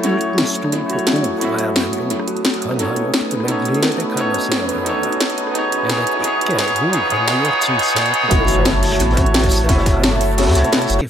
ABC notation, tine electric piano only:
X:1
M:4/4
L:1/8
Q:1/4=174
K:F#dor
V:1 name="Tine electric piano"
[A,EFc]4- [A,EFc] [A,EFc]3 | [A,EFe]4- [A,EFe] z3 | [B,DAc]4 [B,DAc]4 | [B,DAc]4 [B,DAc]4 |
[B,DGc]2 [B,DGc]2 [B,DGc]2 [B,DGc]2 | [B,DGc] [B,DGc] [B,DGc] [B,DGc] [B,DGc] [B,DGc] [B,DGc] [B,DGc] | [A,EFc]4- [A,EFc] [A,EFc]3 | [A,EFe]4- [A,EFe] [A,EFc]3 |]